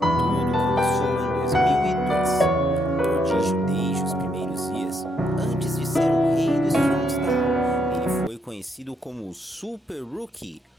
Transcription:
\new Staff \with { instrumentName = "Grand piano" } { \time 6/8 \key b \minor \tempo 4. = 75 << { b''4 a''8 g''8 r4 | fis''4 d''8 cis''4 b'8 | ais'4. r4. | r4. e'4 d'8 |
cis'4 b4. fis8 | } \\ { e,16 b,16 g16 b16 b'16 g'16 b'16 g'16 b'16 g'16 b'16 b16 | d,16 d16 fis16 b16 b'16 fis'16 e,16 cis16 e16 cis'16 g'16 e'16 | fis,16 fis16 cis16 cis'16 fis'16 cis'16 fis'16 cis'16 fis'16 cis'16 fis'16 cis'16 | <b,,, b,,>4. <b' d'' fis''>4. |
<d,, d,>4. <b' d'' fis''>4. | } >> }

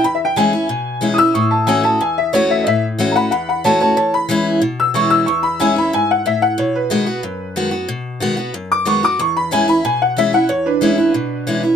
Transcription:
<<
  \new Staff \with { instrumentName = "Upright piano" } { \time 4/4 \key e \major \tempo 4 = 184 \tuplet 3/2 { b''8 e''8 g''8 } gis''2 r8 <dis''' e'''>8 | cis'''8 a''8 gis''8 a''8 gis''8 e''8 cis''8 e''8 | <dis'' e''>8 r4 <fis'' ais'' b''>8 <fis'' b''>8 <fis'' b''>8 <cis'' a''>8 <cis'' a''>8 | <cis'' a''>8 b''4 r4 e'''8 cis'''8 e'''8 |
cis'''8 b''8 gis''8 b''8 gis''8 fis''8 e''8 fis''8 | cis''8 b'2. r8 | r2 r8 d'''8 cis'''8 d'''8 | cis'''8 b''8 gis''8 b''8 gis''8 fis''8 e''8 fis''8 |
cis''8 <d' b'>2. r8 | }
  \new Staff \with { instrumentName = "Steel-string acoustic guitar" } { \time 4/4 \key e \major << { r4 <e gis cis' e'>8 <cis' e'>8 r4 <e gis cis' e'>8 <cis' e'>8 | r4 <e a cis' fis'>8 <cis' fis'>8 r4 <e a cis' fis'>4 | r4 <e a cis' fis'>8 fis'8 r4 <e a cis' fis'>8 <cis' fis'>8 | r4 <e gis cis' e'>4 r4 <e gis cis' e'>4 |
r4 <e gis cis' e'>8 <cis' e'>8 r2 | r4 <dis gis b fis'>8 <b fis'>8 r4 <dis gis b fis'>8 <b fis'>8 | r4 <dis gis b fis'>8 <b fis'>8 r4 <dis gis b fis'>8 <b fis'>8 | r4 <e gis cis' e'>8 <cis' e'>8 r4 <e gis cis' e'>8 <cis' e'>8 |
r4 <e gis cis' e'>8 <cis' e'>8 r4 <e gis cis' e'>8 <cis' e'>8 | } \\ { e,2 b,2 | a,2 r2 | a,2 e,2 | e,2 b,2 |
e,2 gis,4 a,4 | b,2 fis,2 | b,2 fis,2 | e,2 b,2 |
e,2 b,2 | } >> }
>>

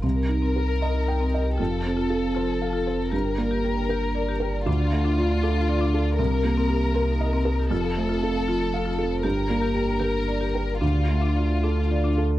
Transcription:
<<
  \new Staff \with { instrumentName = "Violin section" } { \time 3/4 \key c \dorian \tempo 4 = 117 bes'2. | a'2. | bes'2. | f'2. |
bes'2. | a'2. | bes'2. | f'2~ f'8 r8 | }
  \new Staff \with { instrumentName = "Felt piano" } { \time 3/4 \key c \dorian c,8 ees'8 bes'8 ees''8 g''8 ees''8 | f,8 c'8 a'8 c''8 f''8 c''8 | g,8 bes8 g'8 bes'8 d''8 bes'8 | d,8 a8 f'8 a'8 d''8 a'8 |
c,8 bes8 g'8 bes'8 ees''8 bes'8 | f,8 a8 a'8 f'8 f''8 a'8 | g,8 bes8 g'8 bes'8 d''8 bes'8 | d,8 a8 f'8 a'8 d''8 a'8 | }
  \new Staff \with { instrumentName = "Marimba" } { \time 3/4 \key c \dorian c'16 bes'16 g'16 c'16 bes'16 bes'16 c'16 ees'16 ees'16 c'16 bes'16 g'16 | f'16 f''16 c''16 f'16 f''16 f''16 f'16 a'16 a'16 f'16 f''16 c''16 | g'16 g''16 d''16 g'16 g''16 g''16 g'16 bes'16 bes'16 g'16 g''16 d''16 | d'16 d''16 a'16 d'16 d''16 d''16 d'16 f'16 f'16 d'16 d''16 a'16 |
c'16 bes'16 g'16 c'16 bes'16 bes'16 c'16 ees'16 ees'16 c'16 bes'16 g'16 | f'16 f''16 c''16 f'16 f''16 f''16 f'16 a'16 a'16 f'16 f''16 c''16 | g'16 g''16 d''16 g'16 g''16 g''16 g'16 bes'16 bes'16 g'16 g''16 d''16 | d'16 d''16 a'16 d'16 d''16 d''16 d'16 f'16 f'16 d'16 d''16 a'16 | }
  \new Staff \with { instrumentName = "Sub bass" } { \clef bass \time 3/4 \key c \dorian c,2. | f,,2. | g,,2. | d,2. |
c,2. | f,,2. | g,,2. | d,2. | }
>>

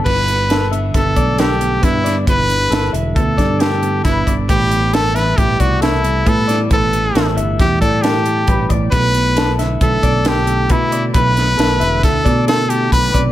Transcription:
<<
  \new Staff \with { instrumentName = "Clean electric guitar" } { \time 5/4 \key g \major \tempo 4 = 135 b'4 a'8 e''4 d''8 a'4 b'8 d''8 | b'4 a'8 e''4 d''8 a'4 b'8 d''8 | b'4 a'8 e''4 d''8 a'4 b'8 d''8 | b'4 a'8 e''4 d''8 a'4 b'8 d''8 |
b'4 a'8 e''4 d''8 a'4 b'8 d''8 | b'4 a'8 e''4 d''8 a'4 b'8 d''8 | }
  \new Staff \with { instrumentName = "Trumpet" } { \time 5/4 \key g \major b'4. r8 a'4 g'4 e'8. r16 | b'4. r8 a'4 g'4 e'8. r16 | g'4 a'8 b'8 g'8 fis'8 e'4 a'8. r16 | a'4. r8 g'8 a'8 g'4. r8 |
b'4. r8 a'4 g'4 e'8. r16 | b'2 a'4 a'8 g'8 b'8. r16 | }
  \new Staff \with { instrumentName = "Clean electric guitar" } { \time 5/4 \key g \major << { <b d' e'>8 d'8 d'16 e'8. b4 d'16 e'16 b8 <b d'>8 d'8 | <b d' e'>8 d'8 e'4 b4 d'16 e'16 b8 <b d'>8 d'8 | <g b e'>8 b8 d'16 e'8. g4 b8 g8 <g b e'>8 b8 | <g b e'>8 b8 e'4 g4 e'8 g4. |
<a b e'>8 b8 e'4 a4 e'8 a8 <a b>8 b8 | <a b e'>8 b8 e'4 a4 e'8 a4. | } \\ { <g, d>4. d4 d,4. g,4 | g,4. d4 d,4. g,4 | a,4. e4 e,4. a,4 | a,4. e4 e,4. g,8 a,8 |
b,4. d4 b,4. b,4 | b,4. d4 b,4. b,8 c8 | } >> }
  \new Staff \with { instrumentName = "Fingered electric bass" } { \clef bass \time 5/4 \key g \major g,,2 g,,8 b,,4. g,4 | g,,4 g,,8 e,,8 d,8 g,4. g,,8 g,,8 | a,,2 a,,8 c,4. a,4 | a,,4 a,,8 g,,8 e,8 a,4. a,,8 a,,8 |
b,,2 b,,8 b,,4. b,4 | b,,4 b,,8 e,,8 d,8 b,4. b,,8 b,,8 | }
  \new DrumStaff \with { instrumentName = "Drums" } \drummode { \time 5/4 <cymc bd>8 hh8 <hh sn>8 hh8 <hh bd sn>8 <hh bd>8 <hh sn>8 hh8 <hh bd sn>8 <hh sn>8 | <hh bd>8 hh8 <hh sn>8 hh8 <hh bd>8 <hh bd sn>8 <hh sn>8 hh8 <hh bd sn>8 <hh bd>8 | <hh bd>8 hh8 <hh sn>8 <hh sn>8 <hh bd>8 <hh bd>8 <hh sn>8 hh8 <hh bd>8 <hh sn>8 | <hh bd>8 hh8 <hh sn>8 hh8 <hh bd sn>8 <hh bd>8 <hh sn>8 hh8 <hh bd>8 <hh bd>8 |
<hh bd>8 hh8 <hh sn>8 <hh sn>8 <hh bd>8 <hh bd>8 <hh sn>8 hh8 <hh bd>8 hh8 | <hh bd>8 <hh sn>8 <hh sn>8 hh8 <hh bd sn>8 <hh bd>8 <hh sn>8 hh8 <hh bd>8 <hh bd>8 | }
>>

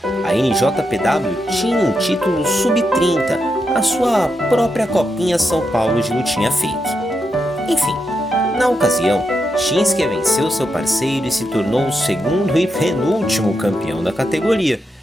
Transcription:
\new Staff \with { instrumentName = "Grand piano" } { \time 3/4 \key g \major \tempo 4 = 123 << { b'8 d''8 g''8 fis''8 e''8 d''8 | fis''8 e''8 d''8 c''8 b'8 d''8 | c''8 e''8 a''8 g''8 fis''8 e''8 | e''4 d''4~ d''16 c''16 b'16 c''16 |
\key d \major d''8 fis''8 b''8 a''8 fis''8 e''8 | d''8 fis''8 b''8 a''8 g''8 fis''8 | d''8 fis''8 e''8 d''8 cis''8 b'8 | a'2~ a'8 e''8 |
fis''8 e''8 d''8 cis''8 b'8 a'8 | cis''2 r8 e''8 | } \\ { g16 g'16 d'16 g'16 g16 d'16 g'16 d'16 g16 g'16 d'16 g'16 | fis16 a'16 d'16 a'16 fis16 d'16 a'16 d'16 g16 g'16 d'16 g'16 | c'16 g'16 c'16 e'16 c'16 g'16 c'16 e'16 c'16 g'16 c'16 e'16 | <d d' fis'>4 a,4 d,4 |
d16 fis'16 a16 d'16 d16 fis'16 a16 d'16 a16 bes'16 cis'16 g'16 | d16 fis'16 a16 d'16 d16 fis'16 a16 d'16 a16 a'16 cis'16 e'16 | b16 fis'16 d'16 fis'16 b16 d'16 fis'16 d'16 g16 g'16 d'16 g'16 | a16 e'16 a16 cis'16 a16 e'16 a16 cis'16 a16 e'16 a16 cis'16 |
d4 <a d' fis'>4 <a d' fis'>4 | a,4 <a e' g'>4 <a e' g'>4 | } >> }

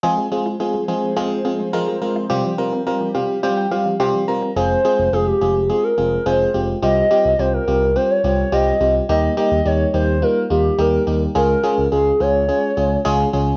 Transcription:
<<
  \new Staff \with { instrumentName = "Soft synth lead" } { \time 4/4 \key f \minor \tempo 4 = 106 r1 | r1 | c''4 aes'16 g'8. aes'16 bes'8. c''8. r16 | ees''4 c''16 bes'8. c''16 des''8. ees''8. r16 |
ees''8 ees''8 des''8 c''8 bes'8 g'8 bes'8. r16 | bes'4 aes'8 des''2 r8 | }
  \new Staff \with { instrumentName = "FM electric piano" } { \time 4/4 \key f \minor << { r1 | r4. f''8 g''16 g''16 f''8 c'''8 bes''8 | r1 | r1 |
r1 | r1 | } \\ { <aes c' f' aes'>8 <aes c' f' aes'>8 <aes c' f' aes'>8 <aes c' f' aes'>8 <aes c' f' aes'>8 <aes c' f' aes'>8 <aes c' f' bes'>8 <aes c' f' bes'>8 | <g c' f' g'>8 <g c' f' bes'>8 <g c' f' bes'>8 <g c' f' g'>8 <g c' f' g'>8 <g c' f' g'>8 <g c' f' g'>8 <g c' f' bes'>8 | <aes c' f' aes'>8 <aes c' f' aes'>8 <aes c' f' aes'>8 <aes c' f' aes'>8 <aes c' f' aes'>8 <aes c' f' aes'>8 <aes c' f' aes'>8 <aes c' f' g'>8 | <g c' f' g'>8 <g c' f' g'>8 <g c' f' g'>8 <g c' f' g'>8 <g c' f' g'>8 <g c' f' g'>8 <g c' f' g'>8 <g c' f' g'>8 |
<g bes ees' g'>8 <g bes ees' g'>8 <g bes ees' g'>8 <g bes ees' g'>8 <g bes ees' f'>8 <g bes ees' f'>8 <g bes ees' g'>8 <g bes ees' g'>8 | <aes des' f' aes'>8 <aes des' f' aes'>8 <aes des' f' aes'>8 <aes des' f' aes'>8 <aes des' f' aes'>8 <aes des' f' aes'>8 <aes des' f' aes'>8 <aes des' f' aes'>8 | } >> }
  \new Staff \with { instrumentName = "Analog synth pad" } { \time 4/4 \key f \minor << { <f c' c''>1~ | <f c' c''>1 | r1 | r1 |
r1 | r1 | } \\ { <aes aes'>1 | <g g'>1 | r1 | r1 |
r1 | r1 | } >> }
  \new Staff \with { instrumentName = "Synth arpeggio sound" } { \clef bass \time 4/4 \key f \minor f16 aes16 r16 f'16 c'16 aes16 f16 r16 c'16 r16 c'16 aes16 f16 aes16 r16 f'16 | c16 f16 r16 c'16 g16 f16 c16 r16 g16 r16 g16 f16 c16 f16 r16 c'16 | r1 | r1 |
r1 | r1 | }
  \new Staff \with { instrumentName = "Analog synth bass" } { \clef bass \time 4/4 \key f \minor r1 | r1 | f,,8 r16 f,,16 f,,8 f,,8. r16 f,,8 f,,8 f,,8 | c,8 r16 c,16 c,8 c,8. r16 c,8 c,8 c,8 |
ees,8 r16 ees,16 ees,8 ees,8. r16 ees,8 ees,8 ees,8 | des,8 r16 des,16 des,8 des,8. r16 des,8 des,8 des,8 | }
>>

